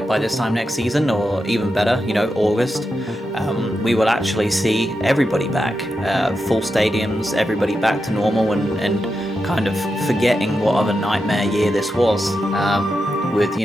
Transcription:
0.00 0.13 F3 loud
0.00 13.58 G3 medium
0.00 13.58 D4 medium
0.00 0.12 D4 medium
0.00 13.58 G4 medium
0.00 13.58 A#4 medium
0.17 0.24 D3 loud
0.17 0.29 G4 loud
0.33 0.45 C3 medium
0.33 0.40 F3 medium
0.49 0.56 A#2 medium
0.49 0.64 A#3 medium
0.65 0.73 F3 medium
0.81 0.88 G2 loud
0.81 0.97 D4 medium
0.97 1.09 C3 medium
0.97 1.05 F3 medium
1.13 1.21 G2 medium
1.13 1.29 A#3 loud
1.30 1.41 G2 medium
1.30 1.42 F3 medium
1.46 1.61 D4 medium
1.62 1.74 G2 medium
1.62 1.74 F3 loud
1.78 1.94 G2 medium
1.78 1.93 F4 loud
1.94 2.06 G2 medium
1.94 2.07 F3 loud
2.10 2.22 G3 medium
2.10 2.23 G4 loud
2.26 2.34 F3 medium
2.43 2.50 G2 medium
2.43 2.58 A#3 medium
2.59 2.66 F3 medium
2.59 2.70 D4 medium
2.75 2.82 D3 loud
2.75 2.90 D4 medium
2.91 3.03 C3 medium
2.91 2.99 F3 medium
3.07 3.14 A#2 medium
3.07 3.23 A#3 medium
3.23 3.36 F3 medium
3.39 3.46 G2 loud
3.39 3.55 D4 medium
3.56 3.67 C3 medium
3.56 3.68 F3 loud
3.72 3.79 G2 medium
3.72 3.87 F4 loud
3.88 3.99 G2 medium
3.88 4.00 F3 loud
4.04 4.16 G4 loud
4.20 4.32 G2 medium
4.20 4.28 F3 medium
4.36 4.52 G2 medium
4.36 4.52 A#3 medium
4.52 4.64 G2 medium
4.52 4.60 F3 medium
4.68 4.80 G3 medium
4.68 4.84 D4 medium
4.85 4.92 F3 medium
5.01 5.08 G2 medium
5.01 5.16 A#3 medium
5.17 5.29 F3 medium
5.17 5.28 D4 medium
5.33 5.40 D3 loud
5.33 5.48 D4 medium
5.49 5.61 C3 medium
5.49 5.62 F3 loud
5.65 5.72 A#2 medium
5.65 5.81 F4 loud
5.81 5.94 F3 loud
5.98 6.04 G2 loud
5.98 6.10 G4 loud
6.14 6.25 C3 medium
6.14 6.21 F3 medium
6.30 6.37 G2 medium
6.30 6.45 A#3 medium
6.46 6.57 G2 medium
6.46 6.53 F3 medium
6.62 6.77 D4 medium
6.78 6.90 G2 medium
6.78 6.86 F3 medium
6.94 7.10 G2 medium
6.94 7.10 A#3 loud
7.10 7.22 G2 medium
7.10 7.23 F3 medium
7.26 7.38 G3 medium
7.26 7.42 D4 medium
7.43 7.55 F3 loud
7.59 7.66 G2 medium
7.59 7.74 F4 loud
7.75 7.87 F3 loud
7.75 7.86 D4 medium
7.91 7.98 D3 loud
7.91 8.04 G4 loud
8.07 8.19 C3 medium
8.07 8.15 F3 medium
8.23 8.30 A#2 medium
8.23 8.39 A#3 medium
8.40 8.47 F3 medium
8.55 8.67 D3 loud
8.55 8.63 D4 medium
8.71 8.79 G2 medium
8.71 8.84 G3 medium
8.88 9.03 G3 medium
8.88 8.95 G4 loud
9.04 9.11 A#3 medium
9.04 9.19 F4 loud
9.20 9.35 D4 medium
9.36 9.48 G2 medium
9.36 9.49 F3 medium
9.36 10.67 A5 loud
9.52 9.68 G2 medium
9.52 9.68 F4 loud
9.68 9.80 G2 medium
9.68 9.81 F3 loud
9.84 9.96 G3 medium
9.84 9.97 G4 loud
10.01 10.16 D3 medium
10.01 10.08 F3 medium
10.17 10.24 G2 medium
10.17 10.32 A#3 medium
10.33 10.41 F3 medium
10.33 10.44 D4 medium
10.49 10.56 D3 medium
10.49 10.64 D4 medium
10.65 10.77 C3 medium
10.65 10.73 F3 medium
10.65 11.31 A#5 loud
10.81 10.88 A#2 medium
10.81 10.97 A#3 loud
10.97 11.10 F3 medium
11.14 11.21 G2 loud
11.14 11.29 D4 medium
11.30 11.41 C3 medium
11.30 11.42 F3 loud
11.30 11.96 C6 loud
11.46 11.53 G2 medium
11.46 11.61 F4 loud
11.62 11.73 G2 medium
11.62 11.74 F3 loud
11.78 11.91 G4 loud
11.94 12.06 G2 medium
11.94 12.02 F3 medium
11.94 13.55 D6 loud
12.10 12.26 G2 medium
12.10 12.26 A#3 medium
12.27 12.38 G2 medium
12.27 12.34 F3 medium
12.43 12.54 G3 medium
12.43 12.58 D4 medium
12.59 12.74 D3 medium
12.59 12.66 F3 medium
12.75 12.82 G2 medium
12.75 12.90 A#3 loud
12.91 13.04 F3 medium
12.91 13.03 D4 medium
13.07 13.14 D3 loud
13.07 13.23 D4 medium
13.23 13.35 C3 medium
13.23 13.36 F3 loud
13.39 13.46 A#2 medium
13.39 13.55 F4 loud

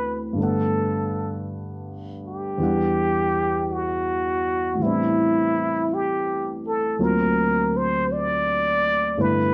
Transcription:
0.00 0.38 D2 soft
0.00 0.38 A2 soft
0.00 0.38 E3 soft
0.00 0.38 B3 soft
0.00 0.38 C4 soft
0.00 0.38 F#4 medium
0.00 0.21 B4 medium
0.33 2.57 G2 soft
0.33 2.58 D3 soft
0.38 2.59 A3 soft
0.38 2.61 B3 soft
0.38 1.46 A4 medium
0.43 2.62 F#5 soft
2.27 3.74 G4 medium
2.58 4.79 E2 soft
2.58 4.76 E3 soft
2.58 4.78 G3 soft
2.62 4.81 D4 soft
2.62 4.82 F#5 medium
3.73 4.84 F#4 medium
4.75 6.97 A2 soft
4.75 6.99 E3 soft
4.80 7.00 G3 soft
4.80 7.01 B3 soft
4.80 5.95 E4 medium
4.85 6.98 C4 soft
4.85 7.03 D4 soft
5.94 6.55 G4 medium
6.67 7.05 A4 medium
6.99 9.16 D2 soft
6.99 9.16 D3 soft
6.99 9.16 F#3 soft
6.99 9.17 A#3 soft
6.99 9.17 C4 soft
6.99 9.17 F4 soft
7.03 7.79 A#4 medium
7.77 8.14 C5 medium
8.12 9.23 D5 medium
9.17 9.53 G2 soft
9.17 9.53 D3 soft
9.17 9.53 A3 soft
9.17 9.53 B3 soft
9.17 9.53 E4 soft
9.17 9.53 B4 medium

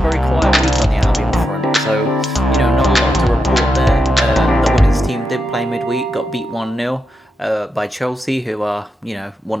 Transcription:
0.00 0.39 C2 loud
0.00 4.74 D3 medium
0.00 4.75 C4 medium
0.00 4.75 E4 loud
0.00 4.78 E4 medium
0.00 1.11 G4 medium
0.00 1.90 A#5 medium
0.12 closed hi-hat soft
0.28 4.78 D5 medium
0.42 1.04 C2 loud
0.42 0.98 C4 medium
0.42 0.98 D4 medium
0.42 0.98 E4 medium
0.42 0.98 G4 medium
0.42 closed hi-hat soft
0.54 clap loud
0.54 closed hi-hat soft
0.59 closed hi-hat soft
0.64 closed hi-hat soft
0.68 closed hi-hat medium
0.73 closed hi-hat medium
0.76 closed hi-hat medium
0.78 closed hi-hat medium
0.82 kick loud
0.82 closed hi-hat medium
1.03 1.30 B1 loud
1.03 1.59 C4 medium
1.03 1.59 D4 medium
1.03 1.59 E4 medium
1.03 1.59 G4 medium
1.03 kick loud
1.03 closed hi-hat soft
1.15 closed hi-hat medium
1.33 1.43 A#1 loud
1.33 cross-stick medium
1.33 closed hi-hat soft
1.63 1.73 C4 medium
1.63 1.73 D4 medium
1.63 1.74 E4 medium
1.63 1.73 G4 medium
1.63 cross-stick soft
1.75 clap loud
1.75 closed hi-hat medium
1.95 4.78 C6 medium
2.06 2.21 C4 medium
2.06 2.22 D4 medium
2.06 2.21 E4 medium
2.06 2.22 G4 medium
2.24 closed hi-hat medium
2.35 2.81 C2 loud
2.35 closed hi-hat medium
2.54 closed hi-hat soft
2.84 3.12 C2 loud
2.84 3.41 C4 medium
2.84 3.41 D4 medium
2.84 3.41 E4 medium
2.84 3.41 G4 medium
2.84 closed hi-hat soft
2.96 clap loud
2.96 closed hi-hat medium
3.15 3.42 A#1 loud
3.15 closed hi-hat medium
3.27 kick medium
3.45 4.33 C2 loud
3.45 3.64 C4 medium
3.45 3.64 D4 medium
3.45 3.64 E4 medium
3.45 3.64 G4 medium
3.45 closed hi-hat soft
3.57 clap medium
3.57 closed hi-hat medium
3.75 closed hi-hat soft
3.87 4.10 C4 loud
3.87 4.10 D4 medium
3.87 4.10 E4 medium
3.87 4.10 G4 loud
3.87 kick loud
3.87 cross-stick medium
4.06 closed hi-hat soft
4.18 clap loud
4.18 closed hi-hat medium
4.36 4.76 A#1 loud
4.36 4.46 C4 medium
4.36 4.46 D4 medium
4.36 4.46 E4 medium
4.36 4.46 G4 medium
4.36 cross-stick medium
4.36 closed hi-hat soft
4.48 4.64 C4 medium
4.48 4.64 D4 medium
4.48 4.64 E4 medium
4.48 4.64 G4 loud
4.66 4.76 C4 medium
4.66 4.76 D4 medium
4.66 4.76 E4 medium
4.66 4.76 G4 loud
4.66 cross-stick soft
4.66 closed hi-hat medium
4.78 5.06 G1 loud
4.78 5.02 A#3 medium
4.78 5.02 D4 medium
4.78 5.02 F4 medium
4.78 5.02 G4 medium
4.78 7.17 G4 medium
4.78 kick loud
4.78 floor tom loud
4.89 7.16 F5 medium
4.99 7.16 A#5 medium

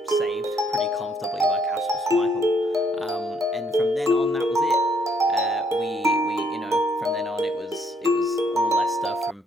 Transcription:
0.00 0.11 G4 medium
0.00 0.11 A#4 medium
0.00 0.11 D#5 medium
0.08 1.43 G#4 medium
0.08 0.61 C6 medium
0.44 1.76 C5 medium
0.58 0.66 G#5 medium
0.73 1.21 G#5 medium
0.78 1.42 D#5 medium
1.24 1.42 F5 medium
1.40 2.09 D#5 medium
1.40 1.93 G5 medium
1.77 2.10 C5 medium
1.89 1.98 G#5 medium
2.06 3.36 A5 medium
2.11 3.42 F4 medium
2.42 3.72 A4 medium
2.75 3.40 D#5 medium
3.09 4.07 F5 medium
3.41 4.07 D#5 medium
3.74 4.07 A4 medium
4.06 5.39 F4 medium
4.06 4.52 C#6 loud
4.40 5.70 A#4 medium
4.55 4.69 A#5 medium
4.70 5.37 C#5 medium
4.70 5.23 A#5 medium
5.06 6.06 F5 medium
5.20 5.39 G5 medium
5.37 6.05 C#5 medium
5.37 6.07 G#5 medium
5.71 6.05 A#4 medium
6.05 7.39 D#4 medium
6.05 6.36 A#5 medium
6.38 7.71 G4 medium
6.38 6.73 C6 medium
6.72 7.37 A#4 medium
6.72 7.68 A#5 medium
7.05 8.06 D#5 medium
7.39 8.06 A#4 medium
7.72 8.06 G4 medium
8.05 9.31 F4 medium
8.05 8.58 C#6 medium
8.38 9.31 A#4 medium
8.56 8.70 A#5 medium
8.71 9.31 C#5 medium
8.71 9.19 A#5 medium
9.05 9.22 F5 medium
9.23 9.31 F5 medium

